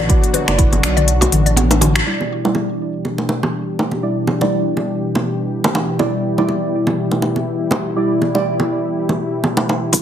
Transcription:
0.00 0.16 A1 medium
0.00 2.02 B2 medium
0.00 2.02 D3 medium
0.00 2.02 F#3 medium
0.00 2.02 D4 medium
0.00 2.02 F#4 medium
0.09 0.45 B3 medium
0.09 0.17 E4 medium
0.09 0.45 F#4 medium
0.09 0.45 D5 medium
0.09 kick loud
0.09 closed hi-hat medium
0.24 closed hi-hat soft
0.34 0.46 B4 medium
0.34 open hi-hat medium
0.34 low bongo medium
0.48 0.77 F#1 medium
0.48 2.04 B3 medium
0.48 2.04 F#4 medium
0.48 2.04 D5 medium
0.48 finger snap medium
0.48 closed hi-hat soft
0.48 high bongo medium
0.58 0.72 E4 loud
0.58 kick loud
0.58 closed hi-hat medium
0.73 closed hi-hat soft
0.73 low bongo medium
0.83 1.27 B1 medium
0.83 finger snap medium
0.83 open hi-hat medium
0.97 1.07 D5 loud
0.97 closed hi-hat soft
0.97 mid tom medium
1.08 closed hi-hat medium
1.21 1.32 F#4 loud
1.21 closed hi-hat soft
1.21 high bongo medium
1.21 low bongo medium
1.32 2.01 A1 medium
1.32 open hi-hat medium
1.32 mid tom medium
1.46 1.56 D5 medium
1.46 closed hi-hat soft
1.56 1.70 B3 medium
1.56 closed hi-hat medium
1.56 low bongo medium
1.71 1.81 D4 medium
1.71 closed hi-hat soft
1.71 high bongo loud
1.81 1.94 F#4 medium
1.81 open hi-hat medium
1.81 mid tom medium
1.81 high bongo loud
1.96 2.01 F#4 medium
1.96 finger snap medium
1.96 closed hi-hat soft
2.06 9.89 B2 medium
2.06 9.89 E3 medium
2.06 9.89 G3 medium
2.06 2.42 G3 medium
2.06 5.96 D4 medium
2.06 2.42 E4 medium
2.06 9.89 G4 medium
2.06 2.42 D5 medium
2.21 low bongo medium
2.45 4.00 G3 medium
2.45 4.00 E4 medium
2.45 4.00 D5 medium
2.45 high bongo medium
2.55 low bongo medium
3.05 low bongo medium
3.18 high bongo medium
3.29 high bongo medium
3.43 low bongo medium
3.79 high bongo medium
3.91 low bongo medium
4.03 4.38 G3 medium
4.03 4.38 E4 medium
4.03 4.38 D5 medium
4.27 low bongo medium
4.41 5.97 G3 medium
4.41 5.97 E4 medium
4.41 5.97 D5 medium
4.41 high bongo medium
4.77 low bongo medium
5.15 high bongo medium
5.15 low bongo medium
5.64 high bongo loud
5.64 low bongo medium
5.75 high bongo loud
5.99 6.35 G3 medium
5.99 6.35 E4 medium
5.99 9.89 E4 medium
5.99 6.35 D5 medium
5.99 low bongo medium
6.38 7.94 G3 medium
6.38 7.94 E4 medium
6.38 7.94 D5 medium
6.38 high bongo medium
6.49 low bongo medium
6.87 low bongo medium
7.11 high bongo medium
7.22 high bongo medium
7.36 low bongo medium
7.71 high bongo loud
7.71 low bongo medium
7.96 8.32 G3 medium
7.96 8.32 E4 medium
7.96 8.32 D5 medium
8.22 low bongo medium
8.35 9.91 G3 medium
8.35 9.91 E4 medium
8.35 9.91 D5 medium
8.35 high bongo medium
8.60 low bongo medium
9.09 high bongo medium
9.09 low bongo medium
9.44 low bongo medium
9.57 high bongo loud
9.69 high bongo medium
9.93 10.01 D3 medium
9.93 10.01 E3 medium
9.93 10.01 G3 medium
9.93 10.01 B3 medium
9.93 10.00 E4 medium
9.93 10.01 E4 medium
9.93 10.01 D5 medium
9.93 kick loud
9.93 closed hi-hat medium
9.93 low bongo medium
9.93 shaker medium

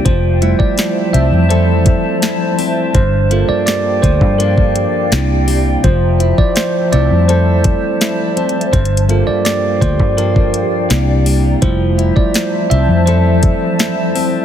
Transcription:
0.00 0.13 C3 medium
0.00 2.91 C5 medium
0.00 2.91 E5 medium
0.05 0.53 F1 loud
0.05 2.92 F3 medium
0.05 2.98 F3 medium
0.05 0.61 C5 medium
0.05 2.92 A5 medium
0.05 kick loud
0.05 closed hi-hat medium
0.42 2.91 G3 medium
0.42 2.91 A3 medium
0.42 1.49 E4 medium
0.42 2.91 E4 medium
0.42 closed hi-hat medium
0.59 1.10 D5 medium
0.59 muted fingered electric bass stroke soft
0.59 kick medium
0.78 snare loud
0.78 closed hi-hat medium
1.13 1.30 C2 medium
1.13 1.49 C4 medium
1.13 1.51 E5 loud
1.13 closed hi-hat medium
1.32 1.95 F2 loud
1.49 2.57 C4 medium
1.49 2.21 E4 medium
1.49 3.02 A4 medium
1.49 2.18 C5 medium
1.49 closed hi-hat medium
1.86 kick medium
1.86 closed hi-hat medium
2.22 3.02 E4 medium
2.22 snare loud
2.22 closed hi-hat medium
2.59 3.02 C4 medium
2.59 open hi-hat medium
2.94 3.42 G1 loud
2.94 5.19 G2 medium
2.94 5.81 G4 medium
2.94 3.50 C5 loud
2.94 5.09 D5 medium
2.94 5.09 F5 medium
2.94 5.09 G5 loud
2.94 kick loud
2.94 closed hi-hat medium
3.31 4.39 A#3 medium
3.31 5.08 A#3 medium
3.31 5.08 F4 medium
3.31 5.08 A4 medium
3.31 closed hi-hat medium
3.49 3.65 D5 loud
3.49 muted fingered electric bass stroke medium
3.66 4.04 D5 loud
3.66 snare loud
3.66 closed hi-hat medium
4.02 4.21 D2 medium
4.02 4.38 F3 medium
4.02 4.40 C5 loud
4.02 kick medium
4.02 closed hi-hat medium
4.21 4.85 G2 medium
4.21 kick medium
4.38 5.19 F3 medium
4.38 5.19 A#3 medium
4.38 5.20 D4 medium
4.38 5.07 A#4 medium
4.38 closed hi-hat medium
4.58 kick medium
4.76 closed hi-hat medium
5.12 5.75 C2 loud
5.12 5.91 C3 medium
5.12 5.60 A#3 medium
5.12 5.60 D4 medium
5.12 5.60 E4 medium
5.12 8.69 C5 medium
5.12 8.70 E5 medium
5.12 snare loud
5.12 closed hi-hat medium
5.48 5.83 G3 medium
5.48 open hi-hat medium
5.84 6.32 F1 loud
5.84 8.70 F3 medium
5.84 8.76 F3 medium
5.84 6.34 C5 loud
5.84 8.70 A5 medium
5.84 kick loud
5.84 closed hi-hat medium
6.20 7.28 E4 medium
6.20 closed hi-hat medium
6.38 6.55 D5 loud
6.38 muted fingered electric bass stroke soft
6.38 kick medium
6.56 6.93 C5 loud
6.56 snare loud
6.56 closed hi-hat medium
6.92 7.09 C2 medium
6.92 8.69 G3 medium
6.92 8.70 A3 medium
6.92 7.28 C4 medium
6.92 8.70 E4 medium
6.92 7.26 D5 loud
6.92 closed hi-hat medium
7.11 7.74 F2 medium
7.28 8.36 C4 medium
7.28 8.00 E4 medium
7.28 8.81 A4 medium
7.28 8.33 C5 medium
7.28 closed hi-hat medium
7.64 kick loud
7.64 closed hi-hat medium
8.01 8.80 E4 medium
8.01 snare loud
8.01 closed hi-hat medium
8.37 8.80 C4 medium
8.37 closed hi-hat soft
8.37 open hi-hat medium
8.49 closed hi-hat medium
8.61 closed hi-hat medium
8.73 9.21 G1 loud
8.73 10.97 G2 medium
8.73 11.59 G4 medium
8.73 9.29 C5 loud
8.73 10.88 D5 medium
8.73 10.88 F5 medium
8.73 10.88 G5 loud
8.73 kick loud
8.73 closed hi-hat medium
8.85 closed hi-hat medium
8.97 closed hi-hat medium
9.09 10.17 A#3 medium
9.09 10.86 A#3 medium
9.09 10.87 F4 medium
9.09 10.86 A4 medium
9.09 closed hi-hat medium
9.27 9.44 D5 loud
9.27 muted fingered electric bass stroke soft
9.45 9.82 D5 loud
9.45 snare loud
9.45 closed hi-hat medium
9.81 10.00 D2 medium
9.81 10.17 F3 medium
9.81 10.15 C5 medium
9.81 kick medium
9.81 closed hi-hat medium
10.00 10.63 G2 medium
10.00 kick medium
10.17 10.97 F3 medium
10.17 10.97 A#3 medium
10.17 10.98 D4 medium
10.17 10.86 A#4 medium
10.17 closed hi-hat medium
10.36 kick medium
10.54 closed hi-hat medium
10.90 11.54 C2 loud
10.90 11.69 C3 medium
10.90 11.38 A#3 medium
10.90 11.38 D4 medium
10.90 11.39 E4 medium
10.90 14.45 C5 medium
10.90 14.45 E5 medium
10.90 snare loud
10.90 closed hi-hat medium
11.26 11.62 G3 medium
11.26 open hi-hat medium
11.62 12.10 F1 loud
11.62 14.45 F3 medium
11.62 12.67 G3 medium
11.62 12.67 A3 soft
11.62 12.67 E4 medium
11.62 12.12 C5 medium
11.62 14.45 A5 loud
11.62 kick loud
11.62 closed hi-hat medium
11.98 13.06 E4 medium
11.98 closed hi-hat medium
12.16 12.72 D5 medium
12.16 muted fingered electric bass stroke medium
12.16 kick medium
12.34 snare loud
12.34 closed hi-hat medium
12.70 12.87 C2 medium
12.70 13.06 C4 medium
12.70 13.04 E5 loud
12.70 closed hi-hat medium
12.89 13.52 F2 loud
13.06 14.14 C4 medium
13.06 13.78 E4 medium
13.06 14.45 A4 medium
13.06 13.75 C5 medium
13.06 closed hi-hat medium
13.43 kick loud
13.43 closed hi-hat medium
13.79 14.45 E4 medium
13.79 snare loud
13.79 closed hi-hat medium
14.15 14.45 C4 medium
14.15 open hi-hat medium

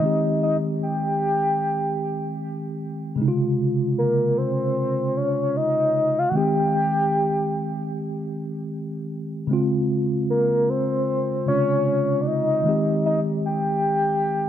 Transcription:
0.00 3.13 D#3 medium
0.00 3.14 G#3 medium
0.00 3.15 C4 medium
0.00 0.42 D#5 loud
0.06 3.16 G4 medium
0.43 0.57 D#5 medium
0.83 2.36 G5 loud
3.16 6.31 C3 medium
3.16 6.29 C#3 medium
3.16 6.30 G#3 medium
3.22 3.27 D#4 medium
3.28 6.35 F4 medium
3.98 4.39 A#4 medium
4.38 5.19 C5 medium
5.17 5.58 C#5 medium
5.57 6.20 D#5 loud
6.19 6.30 F5 medium
6.29 9.45 D#3 medium
6.29 6.37 F#5 medium
6.33 9.46 G#3 medium
6.33 9.47 C4 medium
6.33 9.48 G4 medium
6.33 7.93 G5 loud
9.47 11.42 C#3 medium
9.47 11.43 G#3 medium
9.47 11.44 C4 medium
9.53 11.45 F4 medium
10.30 10.71 A#4 medium
10.69 11.48 C5 medium
11.46 12.66 C3 soft
11.46 12.65 C#3 soft
11.46 12.64 G#3 soft
11.46 12.67 F4 medium
11.46 12.23 C#5 loud
12.21 12.28 D5 medium
12.27 13.05 D#5 loud
12.63 14.48 D#3 medium
12.63 14.48 G#3 medium
12.67 14.48 C4 medium
12.67 14.48 G4 medium
13.06 13.20 D#5 medium
13.46 14.48 G5 loud

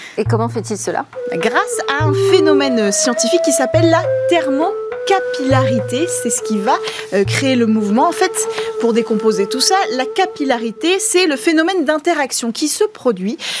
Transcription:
0.26 darbuka dum medium
0.55 darbuka tek soft
0.85 darbuka ka soft
1.13 1.21 C5 medium
1.13 darbuka tek medium
1.20 1.74 B4 medium
1.41 darbuka tek medium
1.71 1.93 A4 medium
1.71 darbuka ka soft
1.93 2.02 A4 medium
2.00 2.06 A4 medium
2.00 darbuka dum medium
2.05 2.60 G4 medium
2.29 darbuka tek medium
2.57 darbuka ka soft
2.62 2.89 E5 medium
2.86 3.18 D#5 medium
2.86 darbuka tek medium
3.17 3.74 E5 medium
3.46 darbuka ka soft
3.74 4.06 E5 medium
3.74 darbuka dum medium
4.04 4.33 C5 medium
4.04 darbuka tek medium
4.33 4.62 C5 medium
4.33 darbuka ka soft
4.61 4.92 A4 medium
4.61 darbuka tek medium
4.90 5.50 B4 medium
4.90 darbuka tek medium
5.21 darbuka ka soft
5.49 5.83 C5 medium
5.49 darbuka dum medium
5.79 6.39 B4 medium
5.79 darbuka tek medium
5.93 darbuka ka soft
6.09 darbuka ka soft
6.38 7.00 A4 medium
6.38 darbuka tek medium
6.67 darbuka tek medium
6.96 darbuka ka soft
7.25 11.52 A4 medium
7.25 darbuka dum medium

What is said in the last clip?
Et comment fait-il cela? Grâce à un phénomène scientifique qui s'appelle la thermocapillarité, c'est ce qui va euh, créer le mouvement. En fait, pour décomposer tout ça, la capillarité, c'est le phénomène d'interaction qui se produit